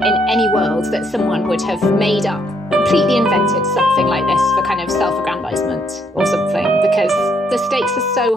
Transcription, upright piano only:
0.00 1.77 D2 medium
0.00 1.77 D3 medium
0.00 0.26 A3 medium
0.00 0.26 D4 medium
0.00 0.26 F#4 medium
0.00 0.26 D5 medium
0.53 1.02 A3 medium
0.53 1.02 D4 medium
0.53 1.03 F#4 medium
0.53 1.03 D5 medium
1.17 1.69 A3 medium
1.17 1.69 D4 medium
1.17 1.69 F#4 medium
1.17 1.69 D5 medium
1.28 1.44 A5 medium
1.45 1.61 C#6 medium
1.63 1.72 B5 medium
1.72 1.98 A5 medium
1.82 2.86 G1 medium
1.82 2.86 G2 medium
1.82 2.43 C4 medium
1.82 2.44 F4 medium
1.82 2.44 G4 medium
1.82 2.44 D5 loud
2.70 2.90 C4 medium
2.70 2.88 F4 medium
2.70 2.88 G4 medium
2.70 2.89 D5 medium
2.89 3.95 G1 medium
2.89 3.95 G2 medium
2.89 3.29 B3 medium
2.89 3.29 F4 medium
2.89 3.29 G4 medium
2.89 3.29 D5 loud
3.33 3.38 G#3 medium
3.33 3.86 F4 medium
3.33 3.86 G4 medium
3.33 3.86 D5 medium
3.40 3.89 B3 medium
3.97 6.12 C2 medium
3.97 6.12 C3 medium
3.97 4.60 C4 medium
3.97 4.60 D#4 medium
3.97 4.60 G4 medium
3.97 4.61 D#5 medium
4.87 5.37 C4 medium
4.87 5.37 D#4 medium
4.87 5.37 G4 medium
4.87 4.93 D5 medium
4.95 5.41 D#5 loud
5.51 6.03 C4 medium
5.51 6.03 D#4 medium
5.51 6.04 G4 medium
5.51 6.04 D#5 medium
6.16 8.29 G1 medium
6.16 8.29 G2 medium
6.16 6.54 B3 medium
6.16 6.54 G4 medium
6.16 6.54 F5 medium
6.61 7.05 B3 medium
6.61 7.05 G4 medium
6.61 7.06 F5 medium
7.16 7.96 B3 medium
7.16 7.97 G4 medium
7.16 7.97 F5 medium

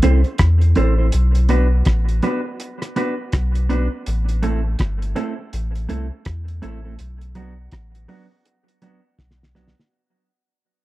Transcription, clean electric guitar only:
0.03 0.20 C4 medium
0.03 0.20 E4 medium
0.03 0.20 A4 medium
0.03 0.20 C5 medium
0.76 0.93 C4 medium
0.76 0.93 E4 medium
0.76 0.93 A4 medium
0.76 0.94 C5 medium
0.98 1.07 C4 soft
0.98 1.07 E4 medium
0.98 1.07 A4 medium
0.98 1.07 C5 medium
1.49 1.66 B3 medium
1.49 1.66 D4 medium
1.49 1.67 F#4 medium
1.49 1.67 B4 medium
2.23 2.40 B3 medium
2.23 2.40 D4 medium
2.23 2.40 F#4 medium
2.23 2.40 B4 medium
2.45 muted clean electric guitar stroke soft
2.96 3.13 B3 medium
2.96 3.13 D4 medium
2.96 3.13 F#4 medium
2.96 3.14 B4 loud
3.69 3.86 B3 medium
3.69 3.86 D4 loud
3.69 3.87 F#4 medium
3.69 3.87 B4 medium
4.43 4.59 A3 medium
4.43 4.60 C4 loud
4.43 4.60 E4 loud
4.43 4.60 A4 loud
5.16 5.33 A3 medium
5.16 5.33 C4 medium
5.16 5.33 E4 medium
5.16 5.33 A4 loud
5.38 muted clean electric guitar stroke soft
5.89 6.06 A3 medium
5.89 6.06 C4 medium
5.89 6.06 E4 medium
5.89 6.06 A4 medium
6.62 6.79 A3 medium
6.62 6.79 C4 medium
6.62 6.79 E4 loud
6.62 6.80 A4 loud
6.85 6.94 A3 medium
6.85 6.94 C4 medium
6.85 6.93 E4 medium
6.85 6.93 A4 medium
7.35 7.52 F#3 medium
7.35 7.53 B3 medium
7.35 7.53 D4 medium
7.35 7.53 F#4 loud
8.08 8.25 F#3 medium
8.08 8.26 B3 medium
8.08 8.26 D4 medium
8.08 8.26 F#4 medium
8.31 muted clean electric guitar stroke soft
8.82 8.99 F#3 medium
8.82 8.99 B3 medium
8.82 8.99 D4 medium
8.82 9.00 F#4 medium
9.55 9.72 F#3 medium
9.55 9.72 B3 loud
9.55 9.72 D4 loud
9.55 9.73 F#4 medium

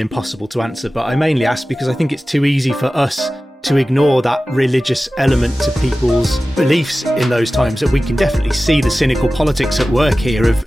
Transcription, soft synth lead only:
0.12 0.21 D#5 loud
0.60 0.70 F5 medium
1.08 1.18 G5 medium
1.41 1.51 D#5 medium
1.73 1.83 F5 medium
2.70 2.80 D5 loud
3.18 3.28 D#5 medium
3.66 3.76 F5 medium
3.99 4.08 D5 medium
4.31 4.41 D#5 medium
4.79 4.89 D5 medium
5.11 5.21 C5 medium
5.60 5.70 D5 medium
6.08 6.18 D#5 medium
6.24 6.34 C5 medium
6.57 6.67 C5 medium
7.05 7.15 D#5 medium
7.54 7.63 D#5 medium
8.18 8.28 D5 medium
8.66 8.76 D#5 medium
8.83 8.92 C5 medium
9.15 9.25 C5 medium
9.63 9.73 D#5 medium

